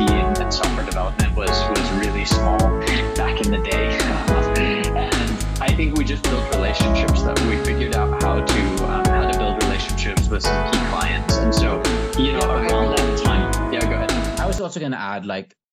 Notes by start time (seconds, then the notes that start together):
Already playing: F#4
0.07 F#1 A3 F#4 G#4 C5, kick, closed hi-hat
0.14 C#5
0.35 F#1, closed hi-hat
0.63 F#1, snare, closed hi-hat
0.91 F#1, closed hi-hat
1.19 F#1, kick, closed hi-hat
1.46 F#1 A3 F#4 G#4 C#5, closed hi-hat
1.75 E1, snare, closed hi-hat
2.03 G#1, closed hi-hat
2.30 A1 A2 A3 C#4 E4 C#5, kick, closed hi-hat
2.59 A1, kick, closed hi-hat
2.70 A4
2.87 A1, snare, closed hi-hat
3.16 A1, closed hi-hat
3.44 A1 A4, closed hi-hat
3.71 A1 A3 C#4 E4 D#5, closed hi-hat
4.00 G#1, snare, closed hi-hat
4.27 G#1 G#2 G#3 B3 E4 G#4 B4, kick, closed hi-hat
4.56 closed hi-hat
4.84 G#1, closed hi-hat
5.12 G#1, snare, closed hi-hat
5.27 closed hi-hat
5.40 G#1, closed hi-hat
5.56 closed hi-hat
5.68 G#1, kick, closed hi-hat
5.96 G#1, closed hi-hat
6.24 G#1 G#4 C#5, snare, closed hi-hat
6.52 B1 B4 E5, closed hi-hat
6.68 D#5 G#5
6.80 C#2 C#3 G#3 C#4 E4 C#5, kick, closed hi-hat
7.08 C#2, kick, closed hi-hat
7.18 G#4
7.36 C#2, snare, closed hi-hat
7.65 C#2, closed hi-hat
7.93 C#2 G#4, closed hi-hat
8.20 C#2 G#3 C#4 E4 B4, closed hi-hat
8.49 B1, snare, closed hi-hat
8.77 E1 F#4, closed hi-hat
9.04 F#1 A3 F#4 G#4 C#5, kick, closed hi-hat
9.33 F#1, closed hi-hat
9.61 F#1, snare, closed hi-hat
9.89 F#1, closed hi-hat
10.17 F#1, kick, closed hi-hat
10.44 F#1 A3 F#4 G#4 B4, closed hi-hat
10.73 E1, snare, closed hi-hat
11.01 G#1, closed hi-hat
11.28 A1 A2 A3 C#4 E4 C#5, kick, closed hi-hat
11.57 A1, kick, closed hi-hat
11.68 G#4
11.85 A1 A4, snare, closed hi-hat
12.13 A1 A4, closed hi-hat
12.41 A1, closed hi-hat
12.68 A1 A3 C#4 E4 C#5, closed hi-hat
12.86 G#4
12.97 G#1, snare, closed hi-hat
13.25 G#1 G#2 G#3 B3 E4 F#4 B4, kick, closed hi-hat
13.53 E4, closed hi-hat
13.81 G#1, closed hi-hat
14.09 G#1, snare, closed hi-hat
14.24 closed hi-hat
14.37 G#1, closed hi-hat
14.52 closed hi-hat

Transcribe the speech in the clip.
and, and software development was was really small back in the day, and I think we just built relationships. Though we figured out how to um, how to build relationships with some key clients, and so Right. You know Yeah, around think- that time, yeah, go ahead. I was also gonna add like,